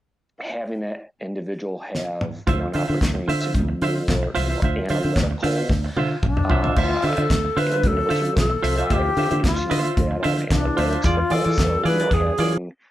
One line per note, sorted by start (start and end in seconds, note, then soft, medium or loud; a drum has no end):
1.95 snare medium
2.21 mid tom medium
2.47 2.65 D2 medium
2.47 2.67 F4 medium
2.47 2.62 C5 medium
2.47 2.61 E5 medium
2.47 kick loud
2.47 closed hi-hat medium
2.62 muted clean electric guitar stroke soft
2.73 2.84 D3 medium
2.73 2.88 F4 medium
2.73 2.87 C5 medium
2.73 2.87 E5 medium
2.73 open hi-hat medium
2.88 2.98 D3 loud
2.88 3.00 F4 soft
2.88 3.01 C5 soft
2.88 3.01 E5 medium
3.01 3.19 D2 medium
3.01 muted clean electric guitar stroke soft
3.01 kick loud
3.01 snare loud
3.01 clap medium
3.01 closed hi-hat medium
3.15 muted clean electric guitar stroke soft
3.28 3.56 D3 medium
3.28 3.43 F4 medium
3.28 3.42 C5 medium
3.28 3.40 E5 medium
3.28 open hi-hat medium
3.42 3.53 F4 soft
3.42 3.54 C5 medium
3.42 3.54 E5 medium
3.54 3.73 D2 loud
3.54 muted clean electric guitar stroke soft
3.54 kick loud
3.54 closed hi-hat medium
3.69 muted clean electric guitar stroke soft
3.82 3.99 D3 medium
3.82 4.02 F4 medium
3.82 3.96 C5 medium
3.82 3.96 E5 medium
3.82 open hi-hat medium
3.97 muted clean electric guitar stroke soft
4.08 4.26 B1 medium
4.08 muted clean electric guitar stroke soft
4.08 kick loud
4.08 snare loud
4.08 clap medium
4.08 closed hi-hat medium
4.23 muted clean electric guitar stroke medium
4.35 4.54 C2 medium
4.35 4.50 F4 medium
4.35 4.49 C5 medium
4.35 4.49 E5 medium
4.35 open hi-hat medium
4.50 4.62 F4 medium
4.50 4.63 C5 medium
4.50 4.64 E5 medium
4.62 4.80 D2 medium
4.62 4.83 F4 medium
4.62 4.77 C5 medium
4.62 4.76 E5 medium
4.62 kick loud
4.62 closed hi-hat medium
4.77 muted clean electric guitar stroke soft
4.89 4.99 D3 medium
4.89 5.04 F4 medium
4.89 5.03 C5 medium
4.89 5.02 E5 medium
4.89 open hi-hat medium
5.03 5.12 D3 loud
5.03 5.15 F4 soft
5.03 5.15 C5 soft
5.03 5.16 E5 medium
5.16 5.34 D2 medium
5.16 muted clean electric guitar stroke soft
5.16 kick loud
5.16 snare loud
5.16 clap medium
5.16 closed hi-hat medium
5.31 muted clean electric guitar stroke soft
5.43 5.61 D3 loud
5.43 5.57 F4 medium
5.43 5.57 C5 medium
5.43 5.55 E5 medium
5.43 open hi-hat medium
5.56 5.69 F4 medium
5.56 5.69 C5 medium
5.56 5.70 E5 medium
5.69 5.87 D2 loud
5.69 muted clean electric guitar stroke soft
5.69 kick loud
5.69 snare soft
5.84 muted clean electric guitar stroke soft
5.97 6.14 D3 medium
5.97 6.17 F4 medium
5.97 6.12 C5 medium
5.97 6.11 E5 medium
5.97 high tom medium
6.12 muted clean electric guitar stroke soft
6.23 6.41 B1 medium
6.23 6.81 D4 medium
6.23 muted clean electric guitar stroke soft
6.23 kick loud
6.23 mid tom medium
6.37 muted clean electric guitar stroke medium
6.37 mid tom medium
6.50 6.68 C2 medium
6.50 6.63 F4 medium
6.50 6.62 C5 medium
6.50 6.62 E5 medium
6.50 floor tom medium
6.63 6.75 F4 medium
6.63 6.76 C5 medium
6.63 6.77 E5 medium
6.63 floor tom medium
6.76 6.94 D2 medium
6.76 6.97 F4 medium
6.76 7.09 F4 medium
6.76 6.91 C5 medium
6.76 6.90 E5 medium
6.76 kick loud
6.76 crash medium
6.91 muted clean electric guitar stroke soft
7.02 7.13 D3 medium
7.02 7.17 F4 medium
7.02 7.16 C5 medium
7.02 7.15 E5 medium
7.02 open hi-hat medium
7.07 7.60 A4 loud
7.17 7.26 D3 loud
7.17 7.28 F4 soft
7.17 7.29 C5 medium
7.17 7.30 E5 medium
7.17 closed hi-hat medium
7.30 7.48 D2 medium
7.30 muted clean electric guitar stroke soft
7.30 kick loud
7.30 snare loud
7.30 clap loud
7.30 closed hi-hat medium
7.45 muted clean electric guitar stroke soft
7.57 7.85 D3 loud
7.57 7.71 F4 medium
7.57 7.89 B4 medium
7.57 7.71 C5 medium
7.57 7.69 E5 medium
7.57 open hi-hat medium
7.71 7.83 F4 medium
7.71 7.83 C5 medium
7.71 7.84 E5 medium
7.71 closed hi-hat soft
7.84 8.01 D2 loud
7.84 8.38 A4 loud
7.84 muted clean electric guitar stroke soft
7.84 kick medium
7.84 closed hi-hat medium
7.97 muted clean electric guitar stroke medium
8.09 8.28 D3 medium
8.09 8.30 F4 medium
8.09 8.24 C5 medium
8.09 8.23 E5 medium
8.09 open hi-hat medium
8.24 muted clean electric guitar stroke soft
8.24 closed hi-hat soft
8.36 8.55 B1 medium
8.36 8.85 A4 medium
8.36 muted clean electric guitar stroke soft
8.36 kick loud
8.36 snare loud
8.36 clap medium
8.36 closed hi-hat medium
8.50 muted clean electric guitar stroke soft
8.63 8.81 C2 medium
8.63 8.78 F4 medium
8.63 8.77 C5 medium
8.63 8.76 E5 medium
8.63 open hi-hat medium
8.78 8.89 F4 soft
8.78 8.90 C5 medium
8.78 8.91 E5 medium
8.78 closed hi-hat soft
8.85 8.94 A4 medium
8.90 9.09 D2 medium
8.90 9.10 F4 medium
8.90 9.45 G4 loud
8.90 9.04 C5 medium
8.90 9.03 E5 medium
8.90 kick loud
8.90 closed hi-hat medium
9.04 muted clean electric guitar stroke soft
9.17 9.26 D3 medium
9.17 9.31 F4 medium
9.17 9.30 C5 medium
9.17 9.30 E5 medium
9.17 open hi-hat medium
9.31 9.40 D3 medium
9.31 9.42 F4 soft
9.31 9.43 C5 soft
9.31 9.43 E5 medium
9.31 closed hi-hat soft
9.43 9.62 D2 medium
9.43 10.21 F4 medium
9.43 muted clean electric guitar stroke soft
9.43 kick loud
9.43 snare loud
9.43 clap loud
9.43 closed hi-hat medium
9.57 muted clean electric guitar stroke soft
9.70 9.89 D3 medium
9.70 9.84 F4 medium
9.70 9.83 C5 medium
9.70 9.82 E5 loud
9.70 open hi-hat medium
9.83 9.95 F4 medium
9.83 9.96 C5 medium
9.83 9.96 E5 medium
9.83 closed hi-hat soft
9.96 10.15 D2 loud
9.96 muted clean electric guitar stroke soft
9.96 kick loud
9.96 closed hi-hat medium
10.11 muted clean electric guitar stroke soft
10.23 10.42 D3 medium
10.23 10.44 F4 medium
10.23 10.38 C5 medium
10.23 10.36 E5 medium
10.23 open hi-hat medium
10.38 muted clean electric guitar stroke soft
10.38 closed hi-hat soft
10.50 10.69 C2 medium
10.50 11.06 D4 medium
10.50 muted clean electric guitar stroke soft
10.50 kick loud
10.50 snare loud
10.50 clap medium
10.50 closed hi-hat medium
10.65 muted clean electric guitar stroke soft
10.77 10.96 D2 medium
10.77 10.91 F4 medium
10.77 10.91 C5 medium
10.77 10.90 E5 medium
10.77 open hi-hat medium
10.91 11.03 F4 medium
10.91 11.05 C5 medium
10.91 11.05 E5 medium
10.91 closed hi-hat soft
11.04 11.22 E2 loud
11.04 11.24 F4 medium
11.04 11.34 F4 medium
11.04 11.19 G#4 medium
11.04 11.17 D5 medium
11.04 kick loud
11.04 closed hi-hat medium
11.18 muted clean electric guitar stroke soft
11.30 11.41 E3 medium
11.30 11.46 F4 medium
11.30 11.46 G#4 medium
11.30 11.85 A4 loud
11.30 11.44 D5 medium
11.30 open hi-hat medium
11.44 11.54 E3 loud
11.44 11.57 F4 medium
11.44 11.57 G#4 medium
11.44 11.58 D5 medium
11.44 closed hi-hat soft
11.58 11.76 E2 medium
11.58 muted clean electric guitar stroke soft
11.58 kick loud
11.58 snare loud
11.58 clap medium
11.58 closed hi-hat medium
11.72 muted clean electric guitar stroke soft
11.84 12.03 E3 medium
11.84 12.00 F4 medium
11.84 11.99 G#4 medium
11.84 12.15 B4 loud
11.84 11.99 D5 medium
11.84 open hi-hat medium
12.00 12.11 F4 medium
12.00 12.12 G#4 medium
12.00 12.12 D5 medium
12.00 closed hi-hat soft
12.11 12.29 E2 medium
12.11 12.58 G#4 loud
12.11 muted clean electric guitar stroke soft
12.11 kick loud
12.11 closed hi-hat medium
12.27 muted clean electric guitar stroke soft
12.38 12.56 E3 medium
12.38 12.58 F4 medium
12.38 12.54 G#4 medium
12.38 12.52 D5 medium
12.38 open hi-hat medium
12.52 muted clean electric guitar stroke soft
12.52 closed hi-hat soft